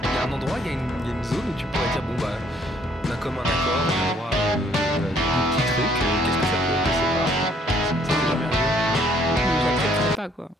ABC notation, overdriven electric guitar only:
X:1
M:4/4
L:1/8
Q:1/4=142
K:Emix
V:1 name="Overdriven electric guitar" clef=bass
[E,,B,,E,G,B,E] z6 z | [E,,B,,E,G,B,E] z6 z | [E,,E,]2 [F,,F,] z [G,,G,] E,, [D,D] E,, | [E,,E,]2 [B,,B,]2 [E,,E,]2 [F,,F,]2 |
[E,,E,]2 [F,,F,] z [G,,G,] E,, [D,D] E,, | [A,,A,]2 [E,,E,]2 [B,,B,]2 [G,,G,]2 |]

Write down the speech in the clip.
Il y a un endroit, il y, a une- il y a une zone où tu pourrais dire bon, bah, d'un commun accord, on a le droit euh, à de petits trucs. euh, Qu'est-ce que ça peut être Je sais pas. Ça ça Ah, t'est jamais arrivé? Non. Mais j'accepterais pas quoi.